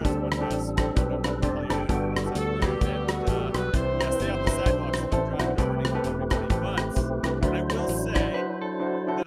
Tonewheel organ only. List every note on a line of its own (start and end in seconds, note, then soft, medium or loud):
0.05 1.86 G3 medium
0.05 1.86 C4 medium
0.05 1.85 D4 medium
0.05 1.86 A4 medium
1.24 1.42 B4 medium
1.43 1.69 D5 medium
1.69 2.13 G5 medium
1.89 3.70 G3 medium
1.89 3.70 B3 medium
1.89 3.70 F#4 medium
1.89 3.70 A4 medium
3.73 5.54 E3 medium
3.73 5.54 C4 soft
3.73 5.54 D4 soft
3.73 5.54 C5 medium
5.59 7.39 A3 medium
5.59 7.39 C4 medium
5.59 7.39 G4 medium
5.59 7.39 B4 medium
7.43 9.23 F#3 medium
7.43 9.23 D4 medium
7.43 9.23 E4 medium
7.43 7.49 B4 medium
7.48 9.23 C5 medium